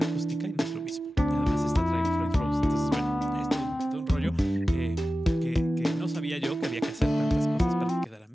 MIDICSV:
0, 0, Header, 1, 5, 480
1, 0, Start_track
1, 0, Tempo, 584226
1, 964, Time_signature, 5, 2, 24, 8
1, 6611, End_track
2, 0, Start_track
2, 0, Title_t, "Tine electric piano"
2, 0, Program_c, 0, 4
2, 12, Note_on_c, 0, 62, 82
2, 407, Note_off_c, 0, 62, 0
2, 485, Note_on_c, 0, 64, 73
2, 883, Note_off_c, 0, 64, 0
2, 963, Note_on_c, 0, 60, 90
2, 1162, Note_off_c, 0, 60, 0
2, 1200, Note_on_c, 0, 65, 73
2, 1599, Note_off_c, 0, 65, 0
2, 1683, Note_on_c, 0, 62, 73
2, 2081, Note_off_c, 0, 62, 0
2, 2160, Note_on_c, 0, 64, 72
2, 2360, Note_off_c, 0, 64, 0
2, 2400, Note_on_c, 0, 62, 82
2, 2600, Note_off_c, 0, 62, 0
2, 2639, Note_on_c, 0, 62, 73
2, 3038, Note_off_c, 0, 62, 0
2, 3120, Note_on_c, 0, 60, 71
2, 3519, Note_off_c, 0, 60, 0
2, 3605, Note_on_c, 0, 62, 70
2, 3802, Note_off_c, 0, 62, 0
2, 3847, Note_on_c, 0, 64, 72
2, 4044, Note_off_c, 0, 64, 0
2, 4089, Note_on_c, 0, 67, 68
2, 4484, Note_off_c, 0, 67, 0
2, 4565, Note_on_c, 0, 59, 69
2, 4763, Note_off_c, 0, 59, 0
2, 4808, Note_on_c, 0, 62, 74
2, 5204, Note_off_c, 0, 62, 0
2, 5286, Note_on_c, 0, 64, 73
2, 5683, Note_off_c, 0, 64, 0
2, 5762, Note_on_c, 0, 62, 80
2, 6161, Note_off_c, 0, 62, 0
2, 6240, Note_on_c, 0, 64, 67
2, 6611, Note_off_c, 0, 64, 0
2, 6611, End_track
3, 0, Start_track
3, 0, Title_t, "Bass clarinet"
3, 0, Program_c, 1, 71
3, 970, Note_on_c, 1, 62, 94
3, 1451, Note_on_c, 1, 64, 103
3, 1464, Note_off_c, 1, 62, 0
3, 1866, Note_off_c, 1, 64, 0
3, 1866, Note_on_c, 1, 64, 65
3, 1928, Note_on_c, 1, 62, 100
3, 1941, Note_off_c, 1, 64, 0
3, 2401, Note_on_c, 1, 59, 89
3, 2413, Note_off_c, 1, 62, 0
3, 2884, Note_on_c, 1, 60, 76
3, 2897, Note_off_c, 1, 59, 0
3, 3242, Note_off_c, 1, 60, 0
3, 5753, Note_on_c, 1, 57, 80
3, 6205, Note_off_c, 1, 57, 0
3, 6236, Note_on_c, 1, 59, 92
3, 6483, Note_on_c, 1, 60, 84
3, 6495, Note_off_c, 1, 59, 0
3, 6611, Note_off_c, 1, 60, 0
3, 6611, End_track
4, 0, Start_track
4, 0, Title_t, "Picked electric bass"
4, 0, Program_c, 2, 34
4, 0, Note_on_c, 2, 52, 94
4, 691, Note_off_c, 2, 52, 0
4, 967, Note_on_c, 2, 38, 101
4, 1184, Note_off_c, 2, 38, 0
4, 1205, Note_on_c, 2, 38, 78
4, 1422, Note_off_c, 2, 38, 0
4, 1444, Note_on_c, 2, 41, 83
4, 1890, Note_off_c, 2, 41, 0
4, 1925, Note_on_c, 2, 38, 84
4, 2142, Note_off_c, 2, 38, 0
4, 2162, Note_on_c, 2, 38, 86
4, 3088, Note_off_c, 2, 38, 0
4, 3364, Note_on_c, 2, 40, 88
4, 3581, Note_off_c, 2, 40, 0
4, 3605, Note_on_c, 2, 43, 81
4, 3821, Note_off_c, 2, 43, 0
4, 3845, Note_on_c, 2, 40, 84
4, 4290, Note_off_c, 2, 40, 0
4, 4323, Note_on_c, 2, 52, 91
4, 4541, Note_off_c, 2, 52, 0
4, 4566, Note_on_c, 2, 52, 88
4, 5491, Note_off_c, 2, 52, 0
4, 5764, Note_on_c, 2, 50, 84
4, 5982, Note_off_c, 2, 50, 0
4, 6005, Note_on_c, 2, 50, 70
4, 6223, Note_off_c, 2, 50, 0
4, 6242, Note_on_c, 2, 53, 75
4, 6611, Note_off_c, 2, 53, 0
4, 6611, End_track
5, 0, Start_track
5, 0, Title_t, "Drums"
5, 11, Note_on_c, 9, 38, 95
5, 11, Note_on_c, 9, 42, 74
5, 93, Note_off_c, 9, 38, 0
5, 93, Note_off_c, 9, 42, 0
5, 247, Note_on_c, 9, 42, 56
5, 329, Note_off_c, 9, 42, 0
5, 484, Note_on_c, 9, 38, 99
5, 484, Note_on_c, 9, 42, 75
5, 566, Note_off_c, 9, 38, 0
5, 566, Note_off_c, 9, 42, 0
5, 726, Note_on_c, 9, 42, 63
5, 808, Note_off_c, 9, 42, 0
5, 966, Note_on_c, 9, 36, 92
5, 967, Note_on_c, 9, 42, 74
5, 1048, Note_off_c, 9, 36, 0
5, 1049, Note_off_c, 9, 42, 0
5, 1204, Note_on_c, 9, 36, 65
5, 1206, Note_on_c, 9, 38, 34
5, 1206, Note_on_c, 9, 42, 61
5, 1287, Note_off_c, 9, 36, 0
5, 1288, Note_off_c, 9, 38, 0
5, 1288, Note_off_c, 9, 42, 0
5, 1442, Note_on_c, 9, 42, 79
5, 1444, Note_on_c, 9, 36, 90
5, 1524, Note_off_c, 9, 42, 0
5, 1526, Note_off_c, 9, 36, 0
5, 1685, Note_on_c, 9, 42, 65
5, 1767, Note_off_c, 9, 42, 0
5, 1924, Note_on_c, 9, 36, 100
5, 1924, Note_on_c, 9, 42, 88
5, 2006, Note_off_c, 9, 36, 0
5, 2006, Note_off_c, 9, 42, 0
5, 2163, Note_on_c, 9, 36, 68
5, 2164, Note_on_c, 9, 42, 56
5, 2246, Note_off_c, 9, 36, 0
5, 2247, Note_off_c, 9, 42, 0
5, 2402, Note_on_c, 9, 38, 103
5, 2402, Note_on_c, 9, 42, 78
5, 2484, Note_off_c, 9, 38, 0
5, 2484, Note_off_c, 9, 42, 0
5, 2644, Note_on_c, 9, 42, 56
5, 2726, Note_off_c, 9, 42, 0
5, 2886, Note_on_c, 9, 38, 107
5, 2886, Note_on_c, 9, 42, 77
5, 2968, Note_off_c, 9, 38, 0
5, 2968, Note_off_c, 9, 42, 0
5, 3126, Note_on_c, 9, 42, 57
5, 3209, Note_off_c, 9, 42, 0
5, 3365, Note_on_c, 9, 36, 90
5, 3367, Note_on_c, 9, 42, 67
5, 3447, Note_off_c, 9, 36, 0
5, 3449, Note_off_c, 9, 42, 0
5, 3605, Note_on_c, 9, 36, 65
5, 3606, Note_on_c, 9, 38, 33
5, 3606, Note_on_c, 9, 42, 57
5, 3687, Note_off_c, 9, 36, 0
5, 3689, Note_off_c, 9, 38, 0
5, 3689, Note_off_c, 9, 42, 0
5, 3844, Note_on_c, 9, 36, 92
5, 3845, Note_on_c, 9, 42, 68
5, 3927, Note_off_c, 9, 36, 0
5, 3927, Note_off_c, 9, 42, 0
5, 4085, Note_on_c, 9, 38, 34
5, 4085, Note_on_c, 9, 42, 55
5, 4168, Note_off_c, 9, 38, 0
5, 4168, Note_off_c, 9, 42, 0
5, 4324, Note_on_c, 9, 36, 109
5, 4325, Note_on_c, 9, 38, 34
5, 4325, Note_on_c, 9, 42, 78
5, 4407, Note_off_c, 9, 36, 0
5, 4408, Note_off_c, 9, 38, 0
5, 4408, Note_off_c, 9, 42, 0
5, 4564, Note_on_c, 9, 36, 70
5, 4566, Note_on_c, 9, 42, 59
5, 4647, Note_off_c, 9, 36, 0
5, 4648, Note_off_c, 9, 42, 0
5, 4806, Note_on_c, 9, 38, 102
5, 4806, Note_on_c, 9, 42, 77
5, 4888, Note_off_c, 9, 38, 0
5, 4888, Note_off_c, 9, 42, 0
5, 5049, Note_on_c, 9, 42, 62
5, 5131, Note_off_c, 9, 42, 0
5, 5284, Note_on_c, 9, 38, 59
5, 5366, Note_off_c, 9, 38, 0
5, 5443, Note_on_c, 9, 38, 62
5, 5525, Note_off_c, 9, 38, 0
5, 5606, Note_on_c, 9, 38, 95
5, 5688, Note_off_c, 9, 38, 0
5, 5763, Note_on_c, 9, 49, 75
5, 5764, Note_on_c, 9, 36, 85
5, 5845, Note_off_c, 9, 49, 0
5, 5846, Note_off_c, 9, 36, 0
5, 6003, Note_on_c, 9, 42, 54
5, 6004, Note_on_c, 9, 36, 58
5, 6085, Note_off_c, 9, 42, 0
5, 6086, Note_off_c, 9, 36, 0
5, 6240, Note_on_c, 9, 42, 67
5, 6243, Note_on_c, 9, 36, 88
5, 6322, Note_off_c, 9, 42, 0
5, 6325, Note_off_c, 9, 36, 0
5, 6483, Note_on_c, 9, 42, 52
5, 6565, Note_off_c, 9, 42, 0
5, 6611, End_track
0, 0, End_of_file